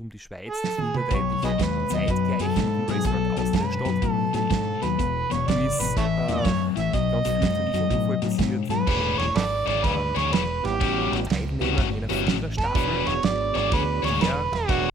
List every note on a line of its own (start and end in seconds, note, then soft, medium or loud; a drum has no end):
0.48 0.81 A4 medium
0.64 snare medium
0.78 0.99 G#4 medium
0.78 high tom medium
0.94 1.16 B4 medium
0.94 mid tom medium
1.11 1.34 B1 medium
1.11 1.39 B2 medium
1.11 1.40 F#3 medium
1.11 1.44 C#5 medium
1.11 kick medium
1.11 closed hi-hat medium
1.42 1.55 B1 medium
1.42 1.57 B2 medium
1.42 1.58 F#3 medium
1.42 1.51 G#4 medium
1.42 1.52 B4 medium
1.42 1.65 D#5 medium
1.42 snare soft
1.42 closed hi-hat soft
1.58 1.83 D#2 medium
1.58 1.87 B2 medium
1.58 1.88 G#3 medium
1.58 kick medium
1.58 snare medium
1.58 closed hi-hat medium
1.64 1.96 B4 medium
1.90 2.03 D#2 medium
1.90 2.06 B2 medium
1.90 2.06 F#3 medium
1.90 snare soft
1.90 closed hi-hat soft
1.94 2.12 D#5 medium
2.08 2.31 F#2 medium
2.08 2.36 B2 medium
2.08 2.37 F#3 medium
2.08 2.41 B4 medium
2.08 kick medium
2.08 closed hi-hat medium
2.39 2.52 F#2 medium
2.39 2.55 B2 medium
2.39 2.55 F#3 medium
2.39 2.91 A4 medium
2.39 snare soft
2.39 closed hi-hat medium
2.56 2.79 G#2 medium
2.56 2.85 B2 medium
2.56 2.85 G#3 medium
2.56 kick medium
2.56 snare medium
2.56 closed hi-hat medium
2.88 3.00 G#2 medium
2.88 3.03 B2 medium
2.88 3.04 F#3 medium
2.88 3.06 G#4 medium
2.88 snare soft
2.88 closed hi-hat medium
3.05 3.28 B1 medium
3.05 3.33 B2 medium
3.05 3.34 F#3 medium
3.05 3.35 A4 medium
3.05 kick medium
3.05 closed hi-hat medium
3.37 3.49 B1 medium
3.37 3.52 B2 medium
3.37 3.52 F#3 medium
3.37 3.53 A4 medium
3.37 snare soft
3.37 closed hi-hat soft
3.53 3.76 F#2 medium
3.53 3.82 B2 medium
3.53 3.82 G#3 medium
3.53 4.11 B4 medium
3.53 kick medium
3.53 snare loud
3.53 closed hi-hat medium
3.85 3.97 F#2 medium
3.85 4.00 B2 medium
3.85 4.01 F#3 medium
3.85 snare soft
3.85 closed hi-hat soft
4.02 4.25 A2 medium
4.02 4.31 B2 medium
4.02 4.31 F#3 medium
4.02 kick medium
4.02 closed hi-hat medium
4.11 4.35 A4 medium
4.33 4.46 A2 medium
4.33 4.49 B2 medium
4.33 4.49 F#3 medium
4.33 4.85 A4 medium
4.33 snare soft
4.33 closed hi-hat medium
4.50 4.73 G#2 medium
4.50 4.79 B2 medium
4.50 4.79 G#3 medium
4.50 kick medium
4.50 snare medium
4.50 closed hi-hat medium
4.82 4.95 D#2 medium
4.82 4.97 B2 medium
4.82 4.98 F#3 medium
4.82 5.34 B4 medium
4.82 snare soft
4.82 closed hi-hat medium
4.99 5.22 E1 medium
4.99 5.27 E2 medium
4.99 5.28 B2 medium
4.99 kick medium
4.99 closed hi-hat medium
5.30 5.44 E1 medium
5.30 5.46 E2 medium
5.30 5.46 B2 medium
5.30 5.50 C#5 medium
5.30 snare soft
5.30 closed hi-hat medium
5.48 5.71 G#1 medium
5.48 5.77 E2 medium
5.48 5.77 C#3 medium
5.48 5.81 D5 medium
5.48 kick medium
5.48 snare loud
5.48 closed hi-hat medium
5.79 5.91 G#1 medium
5.79 5.95 E2 medium
5.79 5.95 B2 medium
5.79 5.96 B4 medium
5.79 snare soft
5.79 closed hi-hat medium
5.96 6.19 A1 medium
5.96 6.25 A2 medium
5.96 6.25 E3 medium
5.96 6.06 A4 medium
5.96 6.04 C#5 medium
5.96 6.31 E5 loud
5.96 kick medium
5.96 closed hi-hat medium
6.28 6.40 E2 medium
6.28 6.43 A2 medium
6.28 6.44 E3 medium
6.28 6.64 C#5 medium
6.28 snare soft
6.28 closed hi-hat medium
6.45 6.68 F#2 medium
6.45 6.73 A2 medium
6.45 6.74 F#3 medium
6.45 kick medium
6.45 snare medium
6.45 closed hi-hat medium
6.76 6.89 A1 medium
6.76 6.91 A2 medium
6.76 6.91 E3 medium
6.76 6.93 E5 medium
6.76 snare soft
6.76 closed hi-hat medium
6.93 7.16 B1 medium
6.93 7.22 B2 medium
6.93 7.22 F#3 medium
6.93 8.35 D#5 loud
6.93 kick medium
6.93 snare soft
6.93 closed hi-hat medium
7.25 7.38 B1 medium
7.25 7.40 B2 medium
7.25 7.40 F#3 medium
7.25 snare soft
7.25 closed hi-hat medium
7.42 7.65 F#2 medium
7.42 7.70 B2 medium
7.42 7.71 G#3 medium
7.42 kick medium
7.42 snare medium
7.42 closed hi-hat medium
7.73 7.86 F#2 medium
7.73 7.89 B2 medium
7.73 7.89 F#3 medium
7.73 snare soft
7.73 closed hi-hat medium
7.90 8.13 A2 medium
7.90 8.19 B2 medium
7.90 8.19 F#3 medium
7.90 kick medium
7.90 closed hi-hat medium
8.22 8.34 A2 medium
8.22 8.37 B2 medium
8.22 8.37 F#3 medium
8.22 snare soft
8.22 closed hi-hat medium
8.38 8.62 G#2 medium
8.38 8.67 B2 medium
8.38 8.67 G#3 medium
8.38 kick medium
8.38 snare medium
8.38 closed hi-hat medium
8.69 8.82 G#2 medium
8.69 8.85 B2 medium
8.69 8.86 F#3 medium
8.69 9.16 B4 medium
8.69 snare soft
8.69 closed hi-hat medium
8.87 9.18 E1 medium
8.87 9.24 E3 medium
8.87 9.24 D4 medium
8.87 9.24 G#4 medium
8.87 9.24 C#5 medium
8.87 kick loud
8.87 snare soft
8.87 crash loud
9.18 9.35 E1 medium
9.18 9.34 C#5 medium
9.18 snare soft
9.18 ride medium
9.35 9.66 G#1 medium
9.35 9.44 A4 medium
9.35 9.44 B4 medium
9.35 9.65 D5 loud
9.35 snare loud
9.35 ride medium
9.66 9.83 G#1 medium
9.66 9.94 E3 medium
9.66 9.93 D4 medium
9.66 9.93 G#4 medium
9.66 9.93 C#5 medium
9.66 9.85 D5 loud
9.66 snare soft
9.66 ride medium
9.84 10.15 D2 medium
9.84 10.16 B4 medium
9.84 kick loud
9.84 snare soft
9.84 ride medium
10.15 10.31 D2 medium
10.15 10.42 E3 medium
10.15 10.42 D4 medium
10.15 10.42 G#4 medium
10.15 10.42 C#5 medium
10.15 10.32 C#5 medium
10.15 snare soft
10.15 ride medium
10.32 10.63 E1 medium
10.32 10.67 B4 medium
10.32 snare loud
10.32 ride medium
10.62 10.80 G#1 medium
10.62 11.26 G3 medium
10.62 11.25 B3 medium
10.62 11.26 E4 medium
10.62 11.13 G4 medium
10.62 11.26 C#5 medium
10.62 11.26 F#5 medium
10.62 snare soft
10.62 ride medium
10.80 11.11 A1 medium
10.80 11.17 A2 medium
10.80 11.17 G3 medium
10.80 11.18 C#4 medium
10.80 11.18 F#4 medium
10.80 kick loud
10.80 snare soft
10.80 ride medium
11.12 11.28 A1 medium
11.12 snare soft
11.12 ride medium
11.30 11.60 C#2 medium
11.30 snare medium
11.30 ride medium
11.60 11.77 C#2 medium
11.60 11.88 A2 medium
11.60 11.88 G3 medium
11.60 11.76 B3 medium
11.60 11.88 C#4 medium
11.60 11.76 E4 medium
11.60 11.76 F#4 medium
11.60 11.88 F#4 medium
11.60 11.76 G4 medium
11.60 11.77 C#5 medium
11.60 snare soft
11.60 ride medium
11.78 12.08 G1 medium
11.78 kick loud
11.78 snare soft
11.78 ride medium
12.09 12.26 G1 medium
12.09 12.36 A2 medium
12.09 12.36 G3 medium
12.09 12.24 B3 medium
12.09 12.36 C#4 medium
12.09 12.25 E4 medium
12.09 12.36 F#4 loud
12.09 12.25 F#4 medium
12.09 12.25 G4 medium
12.09 12.25 C#5 medium
12.09 snare soft
12.09 ride medium
12.26 12.57 A1 medium
12.26 snare medium
12.26 ride medium
12.58 12.74 F#1 medium
12.58 13.08 B4 loud
12.58 kick medium
12.58 snare soft
12.58 ride medium
12.74 13.05 E1 medium
12.74 13.12 E3 medium
12.74 14.10 B3 medium
12.74 14.10 D4 medium
12.74 13.12 D4 medium
12.74 14.10 F#4 medium
12.74 14.10 G#4 medium
12.74 13.12 G#4 medium
12.74 14.10 C#5 medium
12.74 13.12 C#5 medium
12.74 kick loud
12.74 snare soft
12.74 ride medium
13.07 13.23 E1 medium
13.07 13.26 C#5 loud
13.07 snare soft
13.07 ride medium
13.23 13.54 G#1 medium
13.23 13.56 D5 medium
13.23 snare loud
13.23 ride medium
13.54 13.71 G#1 medium
13.54 13.82 E3 medium
13.54 13.81 D4 medium
13.54 13.81 G#4 medium
13.54 13.81 C#5 medium
13.54 13.72 D5 loud
13.54 snare soft
13.54 ride medium
13.72 14.03 D2 medium
13.72 14.02 B4 loud
13.72 kick loud
13.72 snare soft
13.72 ride medium
14.02 14.20 D2 medium
14.02 14.30 E3 medium
14.02 14.30 D4 medium
14.02 14.30 G#4 medium
14.02 14.29 C#5 medium
14.02 14.20 C#5 medium
14.02 snare soft
14.02 ride medium
14.20 14.51 E1 medium
14.20 14.56 B4 medium
14.20 snare loud
14.20 ride medium
14.52 14.68 E1 medium
14.52 14.90 F#4 medium
14.52 snare soft
14.52 ride medium
14.68 14.90 E1 medium
14.68 14.90 E3 medium
14.68 14.90 B3 medium
14.68 14.90 D4 medium
14.68 14.90 F#4 medium
14.68 14.90 G#4 medium
14.68 14.90 C#5 medium
14.68 kick loud
14.68 snare soft
14.68 ride medium